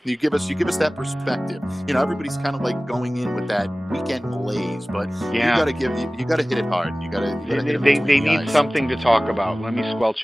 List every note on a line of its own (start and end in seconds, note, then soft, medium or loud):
0.32 0.82 F#2 medium
0.64 0.79 F#3 medium
0.64 0.79 A3 medium
0.64 0.79 C#4 medium
0.64 0.80 F#4 medium
0.98 1.47 C#3 medium
1.29 1.44 F#3 medium
1.29 1.44 A3 medium
1.29 1.45 C#4 medium
1.29 1.45 F#4 medium
1.63 2.13 F#2 medium
1.94 2.09 F#3 medium
1.94 2.10 A3 medium
1.94 2.10 C#4 medium
1.94 2.10 G#4 medium
2.28 2.78 C#3 medium
2.60 2.75 F#3 medium
2.60 2.75 A3 medium
2.60 2.75 C#4 medium
2.60 2.75 E4 medium
2.93 3.43 B2 medium
3.25 3.40 F#3 medium
3.25 3.40 B3 medium
3.25 3.40 D4 medium
3.25 3.40 F#4 medium
3.58 4.08 F#2 medium
3.90 4.05 F#3 medium
3.90 4.05 B3 medium
3.90 4.06 D4 medium
3.90 4.06 E4 medium
4.24 4.73 B2 medium
4.55 4.70 F#3 medium
4.55 4.71 B3 medium
4.55 4.71 D4 medium
4.55 4.71 A4 medium
4.89 5.39 F#2 medium
5.21 5.36 F#3 medium
5.21 5.36 B3 medium
5.21 5.36 D4 medium
5.21 5.36 F#4 medium
5.54 6.04 E2 medium
5.86 6.01 G#3 medium
5.86 6.01 B3 medium
5.86 6.01 E4 medium
5.86 6.01 F#4 medium
6.19 6.69 B2 medium
6.51 6.66 G#3 medium
6.51 6.66 B3 medium
6.51 6.66 E4 medium
6.51 6.67 F#4 medium
6.85 7.34 E2 medium
7.16 7.31 G#3 medium
7.16 7.31 B3 medium
7.16 7.32 E4 medium
7.16 7.32 F#4 medium
7.49 7.99 B2 medium
7.81 7.96 G#3 medium
7.81 7.97 B3 medium
7.81 7.97 E4 medium
7.81 7.97 F#4 medium
8.15 8.65 A2 medium
8.47 8.62 A3 medium
8.47 8.62 C#4 medium
8.47 8.62 E4 medium
8.47 8.62 A4 medium
8.80 9.30 E2 medium
9.12 9.27 A3 medium
9.12 9.27 C#4 medium
9.12 9.27 E4 medium
9.12 9.27 G#4 medium
9.45 9.95 A2 medium
9.77 9.92 A3 medium
9.77 9.92 C#4 medium
9.77 9.92 E4 medium
9.77 9.93 A4 medium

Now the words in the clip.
you give us you give us that perspective. You know, everybody's kind of like going in with that weekend malaise, but Yeah. you got to give you, you got to hit it hard, and you got to you got to they, hit it they, they the need eyes. something to talk about. Let me squelch